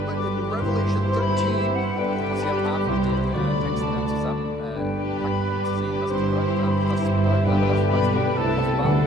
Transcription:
Already playing: G1 G2 D3 B3 D4 G4 B4
0.14 D4 D6
0.38 G4
0.60 G2 E3 C4 E4 C5 C6
1.06 C4 C6
1.19 B5
1.29 G4
1.51 E4 E5
1.74 F#5
1.96 G1 G2 D3 B3 D4 G4 B4 G5
2.20 G4
2.42 B3 B5
2.66 D6
2.87 C2 C3 E3 G3 E4 C5 C6
3.10 E4 G4 B5
3.33 D2 D3 F#3 D4 F#4 D5 B5
3.58 A4
3.80 D4 A5
4.05 A4
4.28 F#4
4.51 A4
4.73 G1 G2 B3 D4 G4 B4 G5
4.96 D4 G4 B4
5.19 G1 G2 B3 B5
5.42 D4 G4 B4
5.64 G1 G2 D4 D6
5.86 D4 G4 B4
6.10 G1 G2 E3 C4 E4 G4 C5 C6
6.32 E4 G4 C5
6.55 G1 G2 C4 C6
6.66 B5
6.78 E4 G4 C5
6.99 G1 G2 E4 E5
7.23 E4 G4 C5
7.45 G1 G2 D3 B3 D4 G4 B4 G5
7.69 B4
7.89 B1 B2 B3 D4 G4 B4 B5
8.13 F#4 G5
8.36 C2 C3 A3 E4 A4 A5
8.60 E4 A4
8.82 D2 D3 A3 D4 A4 F#5
8.86 A3

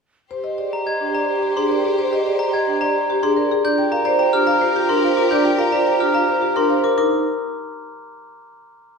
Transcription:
0.31 G4 C5
0.44 D#5
0.58 G#4 D5
0.73 A#5
0.86 D#5 G#6
1.01 D4
1.14 D5 A#5
1.42 G4
1.56 D4 G#4 C6
1.70 A#4 D5
1.85 G#4
1.99 C5
2.13 D#5
2.25 G#4 D5
2.39 A#5
2.53 D#5 G#6
2.67 D4
2.81 D5 A#5
3.10 G4
3.22 D4 G#4 C6
3.36 A#4 D5
3.52 G#4
3.64 D4 F4 G4 A#4 D5 G6
3.78 G5
3.92 A#4 F5 A#5
4.05 C5 D5 A#5
4.19 G5 A#5
4.33 D4 G4 F6
4.47 F5 A#5
4.61 C5
4.76 G4
4.89 D4 A#4 C6
5.03 C5 F5
5.17 A#4 D6
5.31 D4 D5 G6
5.45 G5
5.59 A#4 F5 A#5
5.72 C5 D5 A#5
5.87 G5 A#5
6.00 D4 G4 F6
6.14 F5 A#5
6.28 C5
6.42 G4
6.56 D4 A#4 C6
6.70 C5 F5
6.84 A#4 D6
6.98 D#4 A#4 D6

